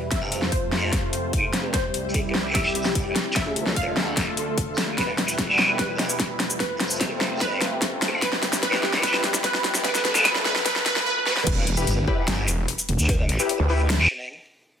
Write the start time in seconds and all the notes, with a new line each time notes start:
0.11 F2 C3 A3 F4 C5 E5, kick, snare, closed hi-hat
0.32 closed hi-hat
0.42 snare
0.52 C5, kick, closed hi-hat
0.72 snare
0.93 kick, snare, closed hi-hat
1.13 closed hi-hat
1.33 kick, closed hi-hat
1.53 snare, closed hi-hat
1.74 C2 G3 E4 G4 C5, kick, snare, closed hi-hat
1.94 closed hi-hat
2.14 kick, closed hi-hat
2.35 snare
2.55 E5, kick, snare, closed hi-hat
2.75 closed hi-hat
2.85 snare
2.95 kick, closed hi-hat
3.16 snare, closed hi-hat
3.36 D2 D3 A3 F4 A4 E5, kick, snare, closed hi-hat
3.56 closed hi-hat
3.67 snare
3.76 F5, kick, closed hi-hat
3.97 snare
4.17 kick, snare, closed hi-hat
4.37 closed hi-hat
4.58 kick, closed hi-hat
4.78 snare, closed hi-hat
4.98 E2 B2 G3 E4 B4, kick, snare, closed hi-hat, riser
5.18 snare, closed hi-hat
5.29 shaker
5.39 kick, snare, closed hi-hat
5.59 snare
5.79 B4, kick, snare, closed hi-hat
5.99 snare, closed hi-hat
6.10 shaker
6.20 kick, snare, closed hi-hat
6.40 snare, closed hi-hat
6.50 shaker
6.60 F2 C3 A3 C4 F4 B4, kick, snare, closed hi-hat
6.80 snare, closed hi-hat
6.91 shaker
7.01 kick, snare, closed hi-hat
7.21 snare
7.41 B4, kick, snare, closed hi-hat
7.61 snare, closed hi-hat
7.82 kick, snare, closed hi-hat
8.02 snare, closed hi-hat
8.22 C2 G3 E4 G4 B4, kick, snare, closed hi-hat
8.33 snare
8.43 snare, closed hi-hat
8.53 snare, shaker
8.63 B4, kick, snare, closed hi-hat
8.73 snare
8.83 snare
8.93 snare
9.03 B4, kick, snare, closed hi-hat
9.14 snare
9.24 snare, closed hi-hat
9.34 snare, shaker
9.44 B4, kick, snare, closed hi-hat
9.54 snare
9.64 snare, closed hi-hat
9.75 snare, shaker
9.84 D2 D3 A3 F4 A4 B4, kick, snare, closed hi-hat
9.95 snare, shaker
10.05 B4, snare, closed hi-hat
10.15 snare, shaker
10.25 B4, kick, snare, closed hi-hat
10.35 snare
10.45 B4, snare
10.56 snare
10.66 B4, kick, snare, closed hi-hat
10.76 snare
10.86 B4, snare, closed hi-hat
10.96 snare
11.06 B4
11.26 B4, snare
11.37 snare
11.47 E1, kick, closed hi-hat, crash, impact
11.67 closed hi-hat
11.77 E4 G4 B4, shaker
11.87 G1, closed hi-hat
12.08 E4 G4 B4, kick
12.28 G1, snare, closed hi-hat
12.48 E1, closed hi-hat, shaker
12.68 closed hi-hat
12.79 shaker
12.89 E1, closed hi-hat
12.99 D2, shaker
13.09 kick, closed hi-hat
13.29 closed hi-hat
13.39 E4 G4 B4, shaker
13.49 closed hi-hat
13.60 D2
13.70 E4 G4 B4
13.90 snare, closed hi-hat
14.00 E2